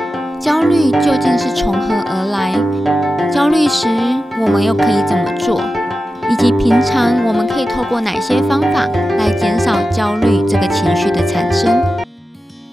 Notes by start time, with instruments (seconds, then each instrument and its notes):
Already playing: kora F3 C4 F4 C5
0.00 kora A4
0.14 kora C4
0.46 kora A4
0.62 kora G2
0.93 kora D3 A#4
1.09 kora A4
1.25 kora F3
1.41 kora C5
1.57 kora F4
1.73 kora C4
1.90 kora A4
2.06 kora C4
2.38 kora A4
2.54 kora G2
2.86 kora D3
3.02 kora A4
3.18 kora F3
3.34 kora C5
3.50 kora F4
3.66 kora C4
3.82 kora A4
3.98 kora C4
4.31 kora A4
4.46 kora G2
4.79 kora D3 A#4
4.95 kora A4
5.11 kora F3
5.26 kora C5
5.42 kora F4
5.58 kora C4
5.75 kora A4
5.90 kora C4
6.23 kora A4
6.39 kora G2
6.70 kora D3 A#4
6.87 kora A4
7.03 kora F3
7.18 kora C5
7.34 kora F4
7.50 kora C4
7.66 kora A4
7.82 kora C4
8.14 kora A4
8.30 kora G2
8.62 kora D3 A#4
8.94 kora F3, djembe bass
9.02 djembe slap
9.10 kora G4
9.19 djembe tone
9.26 kora D5, djembe slap, djembe bass
9.35 djembe slap
9.41 kora F3
9.51 djembe slap, djembe tone
9.58 kora G4, djembe bass
9.73 kora F4, djembe slap
9.82 djembe slap
9.90 djembe tone, djembe bass
10.06 kora A#4
10.22 kora G2, djembe slap, djembe bass
10.31 djembe tone
10.54 kora G3 G4, djembe slap, djembe bass
10.70 kora A4, djembe slap, djembe tone
10.86 kora F3, djembe bass
10.95 djembe slap
11.02 kora G4
11.11 djembe tone
11.18 kora D5, djembe slap, djembe bass
11.27 djembe slap
11.34 kora F3
11.43 djembe slap, djembe tone
11.50 kora G4, djembe bass
11.66 kora F4, djembe slap
11.75 djembe slap
11.83 djembe tone, djembe bass
11.98 kora A#4